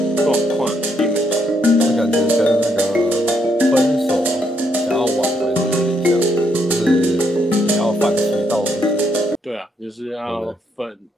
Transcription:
0.00 0.17 G#3 medium
0.00 0.34 A#4 medium
0.00 0.34 D#5 medium
0.17 0.50 G#4 medium
0.17 0.66 D5 medium
0.17 maracas medium
0.34 0.83 G#4 medium
0.34 0.67 C5 medium
0.34 maracas medium
0.50 0.82 C5 medium
0.66 0.99 G#3 medium
0.66 maracas medium
0.83 1.30 C5 medium
0.83 maracas medium
0.99 1.32 D#4 medium
0.99 1.48 D5 medium
1.15 1.48 G#4 medium
1.15 maracas medium
1.31 1.64 C5 medium
1.31 1.81 D#5 medium
1.31 maracas medium
1.48 1.81 D#4 medium
1.48 1.97 C5 medium
1.64 1.97 A#3 medium
1.64 maracas medium
1.80 2.14 A#3 medium
1.80 2.29 C5 medium
1.80 2.30 F5 medium
1.80 maracas medium
2.13 2.46 A#4 medium
2.13 2.62 D#5 medium
2.13 maracas medium
2.29 2.79 A#4 medium
2.29 2.62 D5 medium
2.29 maracas medium
2.46 2.77 D5 medium
2.63 2.95 A#3 medium
2.63 maracas medium
2.78 3.27 D5 medium
2.78 maracas medium
2.95 3.28 F4 medium
2.95 3.44 D#5 medium
3.12 3.44 A#4 medium
3.12 maracas medium
3.28 3.61 D5 medium
3.28 3.77 F5 medium
3.28 maracas medium
3.44 3.77 F4 medium
3.44 3.93 D5 medium
3.60 3.93 C4 medium
3.60 maracas medium
3.76 4.09 C4 medium
3.76 4.26 D5 medium
3.76 4.26 G5 medium
3.76 maracas medium
4.09 4.42 C5 medium
4.09 4.59 F5 medium
4.09 maracas medium
4.25 4.75 C5 medium
4.25 4.59 D#5 medium
4.25 maracas medium
4.42 4.73 D#5 medium
4.58 4.91 C4 medium
4.58 maracas medium
4.74 5.22 D#5 medium
4.74 maracas medium
4.91 5.23 G4 medium
4.91 5.40 F5 medium
5.07 5.40 C5 medium
5.07 maracas medium
5.23 5.56 D#5 medium
5.23 5.73 G5 medium
5.23 maracas medium
5.40 5.73 G4 medium
5.40 5.89 D#5 medium
5.56 5.89 F3 medium
5.56 maracas soft
5.72 6.05 F3 medium
5.72 6.22 G4 medium
5.72 6.22 C5 medium
5.72 maracas medium
6.05 6.38 F4 medium
6.05 6.54 A#4 medium
6.05 maracas medium
6.22 6.71 F4 medium
6.22 6.54 G#4 medium
6.22 maracas medium
6.37 6.69 G#4 medium
6.54 6.87 F3 medium
6.54 maracas medium
6.71 7.18 G#4 medium
6.71 maracas medium
6.87 7.19 C4 medium
6.87 7.36 A#4 medium
7.03 7.36 F4 medium
7.03 maracas medium
7.19 7.52 G#4 medium
7.19 7.68 C5 medium
7.19 maracas medium
7.36 7.68 C4 medium
7.36 7.85 G#4 medium
7.52 7.84 G#3 medium
7.52 maracas medium
7.68 8.01 G#3 medium
7.68 8.17 A#4 medium
7.68 8.17 D#5 medium
7.68 maracas medium
8.01 8.34 G#4 medium
8.01 8.50 D5 medium
8.01 maracas medium
8.17 8.66 G#4 medium
8.17 8.50 C5 medium
8.17 maracas medium
8.33 8.65 C5 medium
8.50 8.82 G#3 medium
8.50 maracas medium
8.66 9.14 C5 medium
8.66 maracas medium
8.82 9.15 D#4 medium
8.82 9.31 D5 medium
8.99 9.31 G#4 medium
8.99 maracas medium
9.15 9.35 C5 medium
9.15 9.35 D#5 medium
9.15 maracas medium
9.32 9.35 D#4 medium
9.32 9.35 C5 medium

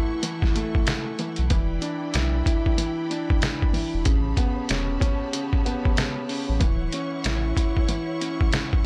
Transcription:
0.00 0.21 E3 loud
0.00 0.53 A3 medium
0.00 1.47 E4 medium
0.00 1.52 E4 medium
0.00 1.48 A4 medium
0.00 1.47 F#5 medium
0.00 1.47 C#6 loud
0.23 1.17 E3 medium
0.23 closed hi-hat loud
0.42 kick loud
0.42 snare soft
0.55 1.51 A3 medium
0.55 closed hi-hat medium
0.75 kick medium
0.87 snare loud
0.87 snare medium
0.87 closed hi-hat medium
1.19 1.49 E3 medium
1.19 closed hi-hat medium
1.36 1.49 B1 medium
1.36 closed hi-hat medium
1.50 1.79 E1 loud
1.50 2.76 E3 medium
1.50 4.03 E4 medium
1.50 4.03 D5 medium
1.50 4.03 G5 medium
1.50 6.57 B5 medium
1.50 kick loud
1.50 closed hi-hat medium
1.81 3.09 D4 medium
1.81 closed hi-hat medium
2.14 2.43 B1 medium
2.14 2.44 E4 medium
2.14 snare loud
2.14 snare medium
2.14 closed hi-hat medium
2.45 3.73 E4 medium
2.45 kick loud
2.45 closed hi-hat medium
2.66 kick medium
2.78 3.72 E3 medium
2.78 closed hi-hat loud
3.10 4.06 D4 medium
3.10 closed hi-hat medium
3.30 kick loud
3.42 snare loud
3.42 snare medium
3.42 closed hi-hat medium
3.62 kick loud
3.73 4.05 E3 medium
3.73 open hi-hat medium
3.94 4.04 E1 medium
4.05 4.34 A1 loud
4.05 5.31 C#3 loud
4.05 6.59 G4 medium
4.05 6.59 C#5 medium
4.05 6.59 A5 medium
4.05 kick loud
4.05 closed hi-hat medium
4.37 5.64 B3 medium
4.37 kick medium
4.37 closed hi-hat medium
4.69 4.98 E1 loud
4.69 4.99 C#4 medium
4.69 snare loud
4.69 snare medium
4.69 closed hi-hat medium
5.00 6.28 C#4 medium
5.00 kick loud
5.00 closed hi-hat medium
5.32 6.27 C#3 medium
5.32 closed hi-hat loud
5.53 kick medium
5.66 6.61 B3 medium
5.66 closed hi-hat medium
5.85 kick loud
5.97 snare loud
5.97 snare medium
5.97 closed hi-hat medium
6.28 6.61 C#3 medium
6.28 open hi-hat medium
6.49 6.60 A1 medium
6.60 6.89 D1 loud
6.60 7.87 E3 medium
6.60 8.86 E4 medium
6.60 8.86 C#5 medium
6.60 8.86 F#5 medium
6.60 8.86 C#6 loud
6.60 kick loud
6.60 closed hi-hat medium
6.92 8.20 C#4 medium
6.92 closed hi-hat medium
7.24 7.53 A1 loud
7.24 7.56 E4 medium
7.24 snare loud
7.24 snare medium
7.24 closed hi-hat medium
7.57 8.85 E4 medium
7.57 kick loud
7.57 closed hi-hat medium
7.77 kick medium
7.88 8.83 E3 medium
7.88 closed hi-hat loud
8.21 8.86 C#4 medium
8.21 closed hi-hat medium
8.41 kick loud
8.53 snare loud
8.53 snare medium
8.53 closed hi-hat medium
8.73 kick loud

